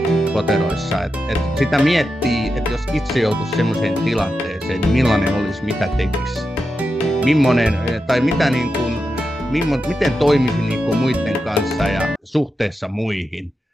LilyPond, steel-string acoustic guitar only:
\new Staff \with { instrumentName = "Steel-string acoustic guitar" } { \time 4/4 \key d \major \tempo 4 = 138 <b, e g b e'>8 <g b e'>8 <b, e g b e'>4 r8 <g c' e'>8 <c e g c' e'>8 <g c' e'>8 | <d a d' fis'>8 <a d' fis'>8 <d a d' fis'>4 r8 <g b g'>8 <d g b g'>8 <g b g'>8 | <e a cis' e'>8 <a cis' e'>8 <e a cis' e'>4 r8 <a cis' e'>8 <e a cis' e'>8 <a cis' e'>8 | <d a d' fis'>8 <a d' fis'>8 <d a d' fis'>4 r8 <b d' fis'>8 <b, fis b d' fis'>8 <b d' fis'>8 |
<b, e g b e'>8 <g b e'>8 <b, e g b e'>4 r8 <a cis' e'>8 <b, e a cis' e'>8 <a cis' e'>8 | <d a d' e'>8 <a d' e'>8 <d a d' e'>4 r8 <g b g'>8 <b, d g b g'>8 <g b g'>8 | <e a cis' e'>8 <a cis' e'>8 <e a cis' e'>4 r8 <a cis' e'>8 <e a cis' e'>8 <a cis' e'>8 | }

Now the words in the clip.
poteroissa. Et, et sitä miettii, että jos itse joutuisi semmoiseen tilanteeseen, niin millainen olisi, mitä tekisi. Mimmonen, tai mitä niin kuin, mimmo, miten toimisi niin kuin muiden kanssa ja suhteessa muihin.